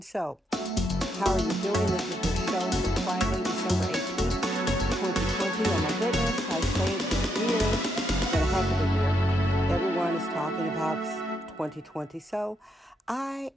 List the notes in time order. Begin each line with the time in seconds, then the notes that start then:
0.52 F#3 A3 C#4 E4 F#4 A4 E5, kick, snare, closed hi-hat, tambourine, riser, shaker
0.65 closed hi-hat, tambourine
0.77 F#1 F#3, open hi-hat, high conga, shaker
0.90 F#1, closed hi-hat, tambourine
1.01 C#5, kick, snare, closed hi-hat, tambourine, shaker
1.14 closed hi-hat, tambourine
1.26 F#1 A3 F#4 E5, open hi-hat, high conga, shaker
1.39 closed hi-hat, tambourine
1.50 F#3, kick, snare, closed hi-hat, tambourine, shaker
1.63 snare, closed hi-hat, tambourine
1.74 F#2 A3 F#4 C#5 E5, snare, open hi-hat, shaker
1.88 closed hi-hat, tambourine, low conga
1.99 F#4, kick, snare, closed hi-hat, tambourine, shaker
2.11 closed hi-hat, tambourine
2.23 E1 F#3, open hi-hat, low conga, shaker
2.36 closed hi-hat, tambourine
2.47 A3 F#4 C#5 E5, kick, snare, closed hi-hat, tambourine, shaker
2.60 closed hi-hat, tambourine
2.72 F#1 F#4, open hi-hat, high conga, shaker
2.85 F#1, closed hi-hat, tambourine
2.96 F#3, kick, snare, closed hi-hat, tambourine, shaker
3.09 closed hi-hat, tambourine
3.21 F#1 A3 F#4 C#5 E5, open hi-hat, high conga, shaker
3.34 kick, closed hi-hat, tambourine
3.45 F#4, kick, snare, closed hi-hat, tambourine, shaker
3.58 snare, closed hi-hat, tambourine
3.70 F#2 F#3, open hi-hat, shaker
3.82 snare, closed hi-hat, tambourine
3.94 C#5, kick, snare, closed hi-hat, tambourine, shaker
4.07 snare, closed hi-hat, tambourine
4.18 E1 F#4, open hi-hat, shaker
4.30 closed hi-hat, tambourine
4.43 F#3 A3 B3 A4 C#5, kick, snare, closed hi-hat, tambourine, shaker
4.56 closed hi-hat, tambourine
4.67 F#1 C#5, snare, open hi-hat, high conga, shaker
4.80 F#1, closed hi-hat, tambourine
4.92 F#4, kick, snare, closed hi-hat, tambourine, shaker
5.04 closed hi-hat, tambourine
5.16 F#1 F#3 B3 A4 C#5, snare, open hi-hat, high conga, shaker
5.29 closed hi-hat, tambourine
5.40 C#5, kick, snare, closed hi-hat, tambourine, shaker
5.53 snare, closed hi-hat, tambourine
5.65 F#2 F#3 B3 F#4 A4 C#5, snare, open hi-hat, shaker
5.78 closed hi-hat, tambourine, low conga
5.89 F#3, kick, snare, closed hi-hat, tambourine, shaker
6.02 closed hi-hat, tambourine
6.13 E1 C#5, snare, open hi-hat, low conga, shaker
6.26 closed hi-hat, tambourine
6.38 F#3 D4 G#4 B4, kick, snare, closed hi-hat
6.51 snare, closed hi-hat
6.62 F#1, snare, open hi-hat
6.75 F#1, snare, closed hi-hat
6.87 kick, snare, closed hi-hat
7.00 snare, closed hi-hat
7.11 F#1, snare, open hi-hat
7.24 kick, snare, closed hi-hat
7.36 kick, snare, closed hi-hat
7.49 snare, closed hi-hat
7.60 F#1, snare, open hi-hat
7.73 snare, closed hi-hat
7.84 kick, snare, closed hi-hat
7.98 snare, closed hi-hat
8.09 F#1, snare, open hi-hat
8.22 snare, closed hi-hat
8.33 F#1 F#3 A3 C#4 E4 F#4 A4 E5, kick, crash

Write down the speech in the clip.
So, how are you doing? This is your show for Friday, December 18th, 2020. Oh my goodness, I say it this year. It's been a heck of a year. Everyone is talking about 2020. So I